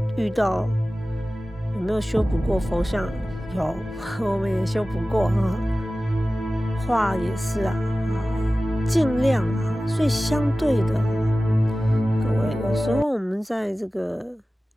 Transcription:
Already playing: synth drone A1 A2, ambient pad A3 E4 A4, singing bowl C5
2.17 impact
12.64 singing bowl D5

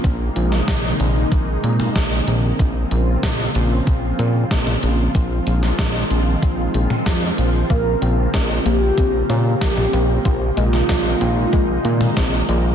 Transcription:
Already playing: analog synth pad A#3
0.04 analog synth bass A#1, analog synth pad C3 D#3 G#3 D#4, kick, closed hi-hat
0.36 analog synth bass A#1, closed hi-hat
0.52 snare
0.68 analog synth bass A#1, kick, snare, closed hi-hat
1.00 analog synth bass A#1, closed hi-hat
1.32 analog synth bass A#1, kick, closed hi-hat
1.64 analog synth bass A#2, closed hi-hat
1.80 mid tom
1.96 analog synth bass A#1, kick, snare, closed hi-hat
2.28 analog synth bass A#1, closed hi-hat
2.59 analog synth bass A#1, analog synth pad C#3 F3 C4 F4, kick, closed hi-hat
2.91 analog synth bass A#1, closed hi-hat
3.23 analog synth bass A#1, kick, snare, closed hi-hat
3.55 analog synth bass A#1, closed hi-hat
3.87 analog synth bass A#1, kick, closed hi-hat
4.19 analog synth bass A#2, closed hi-hat, mid tom
4.51 analog synth bass A#1, kick, snare, closed hi-hat
4.67 mid tom
4.83 analog synth bass A#1, closed hi-hat
5.15 analog synth bass A#1, analog synth pad D#3 G#3 C4, kick, closed hi-hat
5.47 analog synth bass A#1, closed hi-hat
5.63 snare
5.79 analog synth bass A#1, kick, snare, closed hi-hat
6.11 analog synth bass A#1, closed hi-hat
6.42 analog synth bass A#1, kick, closed hi-hat
6.74 analog synth bass A#1, closed hi-hat
6.90 mid tom
7.06 analog synth bass F2, kick, snare, closed hi-hat
7.38 analog synth bass A#1, closed hi-hat
7.70 analog synth bass A#1, analog synth pad C#3 A#3, synth arpeggio sound A#3, analog synth lead A#4, kick, closed hi-hat
8.02 analog synth bass A#1, synth arpeggio sound C4, closed hi-hat
8.34 analog synth bass A#1, synth arpeggio sound C#4, kick, snare, closed hi-hat
8.65 analog synth bass A#1, synth arpeggio sound A#3, analog synth lead G4, closed hi-hat
8.98 analog synth bass A#1, synth arpeggio sound C4, kick, closed hi-hat
9.29 analog synth bass A#2, synth arpeggio sound C#4, closed hi-hat, mid tom
9.61 analog synth bass A#1, synth arpeggio sound A#3, analog synth lead G4, kick, snare, closed hi-hat
9.77 mid tom
9.93 analog synth bass A#1, synth arpeggio sound C4, closed hi-hat
10.25 analog synth bass A#1, analog synth pad C3 D#3 G#3 D#4, synth arpeggio sound C4, kick, closed hi-hat
10.57 analog synth bass A#1, synth arpeggio sound G#3, analog synth lead F4, closed hi-hat
10.73 snare
10.89 analog synth bass A#1, synth arpeggio sound A#3, kick, snare, closed hi-hat
11.21 analog synth bass A#1, synth arpeggio sound C4, closed hi-hat
11.53 analog synth bass A#1, synth arpeggio sound G#3, kick, closed hi-hat
11.85 analog synth bass A#2, synth arpeggio sound A#3, closed hi-hat
12.01 mid tom
12.17 analog synth bass A#1, synth arpeggio sound C4, kick, snare, closed hi-hat
12.49 analog synth bass A#1, synth arpeggio sound G#3, closed hi-hat

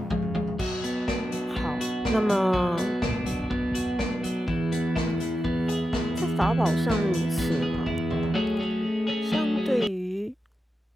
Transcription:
0.10 fingered electric bass C#3, clean electric guitar F3 G#3, kick, mid tom
0.22 mid tom
0.35 clean electric guitar F3 G#3, floor tom
0.47 floor tom
0.59 fingered electric bass B2, clean electric guitar F#3, kick, crash
0.84 clean electric guitar B3, closed hi-hat
1.08 fingered electric bass B2, clean electric guitar D4, kick, snare
1.32 clean electric guitar F#3, closed hi-hat
1.56 fingered electric bass B2, clean electric guitar B3, kick
1.81 clean electric guitar F#4, closed hi-hat
2.05 fingered electric bass B2, clean electric guitar D4, kick, snare
2.29 clean electric guitar F#3, closed hi-hat
2.53 fingered electric bass B2, clean electric guitar F#3, kick
2.77 clean electric guitar B3, closed hi-hat
3.02 fingered electric bass B2, clean electric guitar D4, kick, snare
3.26 clean electric guitar F#3, closed hi-hat
3.50 fingered electric bass B2, clean electric guitar B3, kick
3.75 clean electric guitar F#4, closed hi-hat
3.99 fingered electric bass B1, clean electric guitar D4, kick, snare
4.23 clean electric guitar F#3, closed hi-hat
4.47 fingered electric bass E2, clean electric guitar E3, kick
4.72 clean electric guitar B3, closed hi-hat
4.96 fingered electric bass E2, clean electric guitar E4, kick, snare
5.20 clean electric guitar E3, closed hi-hat
5.44 fingered electric bass E2, clean electric guitar B3, kick
5.68 clean electric guitar G#4, closed hi-hat
5.93 fingered electric bass E2, clean electric guitar E4, kick, snare
6.17 clean electric guitar E3, closed hi-hat
6.41 fingered electric bass E2, clean electric guitar E3, kick
6.66 clean electric guitar B3, closed hi-hat
6.89 fingered electric bass E2, clean electric guitar E4, kick, snare
7.14 clean electric guitar E3, closed hi-hat
7.37 fingered electric bass E2, clean electric guitar B3, kick, high tom
7.50 snare
7.62 clean electric guitar G#4
7.74 kick
7.86 fingered electric bass E2, clean electric guitar E4, kick, mid tom
8.11 clean electric guitar E3, floor tom
8.23 floor tom
8.34 clean electric guitar F#3 A3 C#4 G#4
8.59 clean electric guitar A3 C#4 G#4
9.07 clean electric guitar A3 C#4 G#4
9.32 clean electric guitar F#3 A3 C#4 G#4
9.56 clean electric guitar A3 C#4 G#4
9.80 clean electric guitar F#3 A3 C#4 G#4

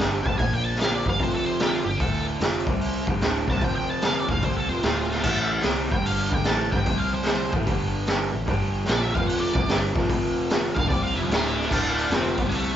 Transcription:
Already playing: overdriven electric guitar G2
0.00 fingered electric bass G1, overdriven electric guitar D3 G3, snare
0.23 fingered electric bass F1, overdriven electric guitar F2 C3 F3, lead electric guitar A5, kick
0.38 fingered electric bass A#1, overdriven electric guitar A#2 F3 A#3, lead electric guitar G#5, kick, open hi-hat
0.54 lead electric guitar G5
0.65 lead electric guitar A5
0.75 snare
0.80 lead electric guitar F5, snare, open hi-hat
0.95 lead electric guitar D5
1.06 fingered electric bass G1, overdriven electric guitar G2 D3 G3, lead electric guitar F5, kick
1.20 fingered electric bass F1, overdriven electric guitar F2 C3 F3, lead electric guitar C5, kick, open hi-hat
1.35 lead electric guitar A4
1.46 lead electric guitar C5
1.59 lead electric guitar G4, snare, open hi-hat
1.74 lead electric guitar F4
1.85 fingered electric bass G1, overdriven electric guitar G2 D3, lead electric guitar G4
1.97 fingered electric bass D1, overdriven electric guitar D2 A2 D3, lead electric guitar A4, kick, open hi-hat
2.40 fingered electric bass F1, overdriven electric guitar F2 C3 F3, snare, open hi-hat
2.67 fingered electric bass C2, overdriven electric guitar C3 G3 C4, kick
2.81 open hi-hat
3.06 fingered electric bass G1, overdriven electric guitar G2 D3 G3, kick
3.21 fingered electric bass D1, overdriven electric guitar D2 A2 D3, snare, open hi-hat
3.47 fingered electric bass C2, overdriven electric guitar C3 G3 C4, lead electric guitar A5, kick, snare
3.61 fingered electric bass F1, overdriven electric guitar F2 C3 F3, lead electric guitar G5, kick, open hi-hat
3.76 lead electric guitar G5
3.90 lead electric guitar A5
4.02 lead electric guitar F5, snare, open hi-hat
4.20 lead electric guitar D5
4.28 fingered electric bass D1, overdriven electric guitar D2 A2 D3, lead electric guitar F5, kick
4.42 fingered electric bass C2, overdriven electric guitar C3 G3 C4, lead electric guitar C5, kick, open hi-hat
4.56 lead electric guitar A4
4.69 fingered electric bass F1, overdriven electric guitar F2 C3 F3, lead electric guitar C5
4.83 fingered electric bass D1, overdriven electric guitar D2 A2 D3, lead electric guitar F4, snare, open hi-hat
4.97 lead electric guitar F4
5.11 lead electric guitar F4, snare
5.23 fingered electric bass A1, overdriven electric guitar A2 E3 A3, lead electric guitar A4, kick, crash
5.59 snare, open hi-hat
5.63 fingered electric bass C2, overdriven electric guitar C3 G3 C4, snare
5.89 fingered electric bass G1, overdriven electric guitar G2 D3 G3, lead electric guitar G5, kick
6.06 lead electric guitar F5, open hi-hat
6.30 fingered electric bass D2, overdriven electric guitar D3 A3 D4, lead electric guitar G5, kick
6.44 fingered electric bass A1, overdriven electric guitar A2 E3 A3, lead electric guitar A5, snare, open hi-hat
6.72 fingered electric bass G1, overdriven electric guitar G2 D3 G3, lead electric guitar G5, kick, snare
6.85 fingered electric bass C2, overdriven electric guitar C3 G3 C4, kick, open hi-hat
6.99 lead electric guitar F5
7.13 lead electric guitar C5
7.22 snare, open hi-hat
7.26 snare
7.51 fingered electric bass A1, overdriven electric guitar A2 E3 A3, kick
7.64 fingered electric bass G1, overdriven electric guitar G2 D3 G3, kick, open hi-hat
8.07 snare, open hi-hat
8.33 fingered electric bass A1, overdriven electric guitar A2 E3
8.46 fingered electric bass G1, overdriven electric guitar G2 D3 G3, kick, open hi-hat
8.84 fingered electric bass A#1, overdriven electric guitar A#2 F3 A#3, lead electric guitar D5, snare, open hi-hat
8.89 snare
9.03 lead electric guitar E5
9.13 fingered electric bass F1, overdriven electric guitar F2 C3 F3, lead electric guitar F5, kick
9.28 lead electric guitar F#5, open hi-hat
9.40 lead electric guitar D5
9.53 fingered electric bass C2, overdriven electric guitar C3 G3 C4, kick
9.67 fingered electric bass G1, overdriven electric guitar G2 D3 G3, snare, open hi-hat
9.94 fingered electric bass F1, overdriven electric guitar F2 C3 F3, kick, snare
10.08 fingered electric bass F1, overdriven electric guitar F2 C3 F3, kick, open hi-hat
10.50 snare, open hi-hat
10.74 fingered electric bass D1, overdriven electric guitar D2 A2 D3, lead electric guitar F5, kick
10.88 fingered electric bass C2, overdriven electric guitar C3 G3 C4, lead electric guitar D5, kick, open hi-hat
11.02 lead electric guitar F5
11.14 fingered electric bass F1, overdriven electric guitar F2 C3 F3, lead electric guitar E4 C5
11.29 fingered electric bass D1, overdriven electric guitar D2 A2 D3, lead electric guitar F5, snare, open hi-hat
11.43 lead electric guitar A5
11.58 lead electric guitar D4, snare
11.70 fingered electric bass D1, overdriven electric guitar D2 A2 D3, kick, crash
11.98 open hi-hat
12.10 fingered electric bass F1, overdriven electric guitar F2 C3 F3, snare, open hi-hat
12.15 lead electric guitar C4
12.37 fingered electric bass C2, overdriven electric guitar C3 G3 C4, lead electric guitar B3, kick, open hi-hat
12.49 lead electric guitar G#3, open hi-hat
12.56 lead electric guitar A3

